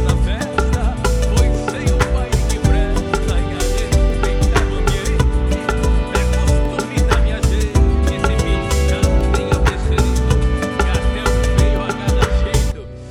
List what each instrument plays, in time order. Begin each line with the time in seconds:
Already playing: sub bass B1, synth keys B2 B3 D4 A4, string section A3 B3 D4
0.09 clean electric guitar B4, kick, low conga, shaker
0.41 clean electric guitar D5, low bongo, shaker
0.58 sub bass B1, marimba A4, clean electric guitar D5, cross-stick, shaker
0.73 clean electric guitar B4, kick, high bongo, shaker
1.05 sub bass A1, clean electric guitar B4, marimba B4, cross-stick, open hi-hat, shaker
1.22 clean electric guitar D5, shaker
1.35 synth keys B2 B3 D4 F#4, clean electric guitar B4, marimba D5, kick, low conga, shaker
1.54 high bongo
1.68 cross-stick, shaker
1.86 marimba B4, kick, low bongo, shaker
2.01 sub bass B1, clean electric guitar B4, marimba D5, kick, cross-stick, clap, high bongo, shaker
2.32 sub bass A1, clean electric guitar A4, open hi-hat, high bongo, low conga, shaker
2.50 clean electric guitar A4, shaker
2.63 sub bass E1, synth keys E3 B3 D4 G4, string section E3 G4, clean electric guitar B4, kick, low conga, shaker
2.96 clean electric guitar B4, low bongo, shaker
3.14 sub bass F#1, clean electric guitar A4, marimba A4, cross-stick, shaker
3.28 clean electric guitar G4, kick, high bongo, shaker
3.60 sub bass E1, clean electric guitar F#4, marimba B4, open hi-hat, shaker
3.77 clean electric guitar G4, shaker
3.91 sub bass F#1, synth keys E3 B3 D4 G4, clean electric guitar B4, marimba D5, kick, low conga, shaker
4.10 high bongo
4.23 marimba B4, cross-stick, shaker
4.41 sub bass E1, kick, low bongo, shaker
4.56 clean electric guitar G4, kick, cross-stick, clap, high bongo, shaker
4.73 sub bass E1, marimba A4
4.87 cross-stick, open hi-hat, high bongo, low conga, shaker
5.05 sub bass A1, marimba A4, shaker
5.19 sub bass B1, synth keys B2 B3 D4 A4, horn section F#3 D4 B4, string section A3 B3, clean electric guitar B4, kick, low conga, shaker
5.51 clean electric guitar D5, low bongo, shaker
5.69 sub bass A1, marimba A4, clean electric guitar D5, cross-stick, shaker
5.83 clean electric guitar B4, kick, high bongo, shaker
6.15 sub bass B1, clean electric guitar B4, marimba B4, cross-stick, open hi-hat, shaker
6.33 clean electric guitar D5, shaker
6.46 synth keys B2 B3 D4 A4, clean electric guitar B4, marimba D5, kick, low conga, shaker
6.65 high bongo
6.79 cross-stick, shaker
6.97 marimba B4, kick, low bongo, shaker
7.11 sub bass A1, clean electric guitar B4, marimba D5, kick, cross-stick, clap, high bongo, shaker
7.43 sub bass B1, clean electric guitar A4, open hi-hat, high bongo, low conga, shaker
7.60 clean electric guitar A4, shaker
7.74 sub bass C#2, synth keys C#3 B3 E4 G4, string section C#3 G3 E4, horn section G3 E4 C#5, clean electric guitar B4, kick, low conga, shaker
8.07 clean electric guitar C#5, low bongo, shaker
8.24 sub bass B1, marimba A4, clean electric guitar C#5, cross-stick, shaker
8.39 clean electric guitar B4, kick, high bongo, shaker
8.71 sub bass C#2, clean electric guitar B4, marimba B4, open hi-hat, shaker
8.88 clean electric guitar C#5, shaker
9.02 sub bass B1, synth keys C#3 B3 D4 A4, clean electric guitar A4, marimba C#5, kick, low conga, shaker
9.10 synth keys E4
9.21 high bongo
9.34 marimba B4, cross-stick, shaker
9.52 sub bass B1, kick, cross-stick, low bongo, shaker
9.67 clean electric guitar G4, kick, cross-stick, clap, high bongo, shaker
9.84 sub bass C#2, marimba A4
9.97 sub bass B1, synth keys B2 B3 D4 A4, string section A3 B3 D4, horn section B3 A4 D5, cross-stick, open hi-hat, high bongo, low conga, shaker
10.16 marimba A4, shaker
10.30 clean electric guitar B4, kick, low conga, shaker
10.62 clean electric guitar D5, low bongo, shaker
10.79 sub bass B1, marimba A4, clean electric guitar D5, cross-stick, shaker
10.94 clean electric guitar B4, kick, high bongo, shaker
11.26 sub bass A1, clean electric guitar B4, marimba B4, cross-stick, open hi-hat, shaker
11.43 clean electric guitar D5, shaker
11.57 synth keys B2 B3 D4 A4, clean electric guitar B4, marimba D5, kick, low conga, shaker
11.76 high bongo
11.89 cross-stick, shaker
12.08 marimba B4, kick, low bongo, shaker
12.22 sub bass B1, clean electric guitar B4, marimba D5, kick, cross-stick, clap, high bongo, shaker
12.54 sub bass A1, clean electric guitar A4, open hi-hat, high bongo, low conga, shaker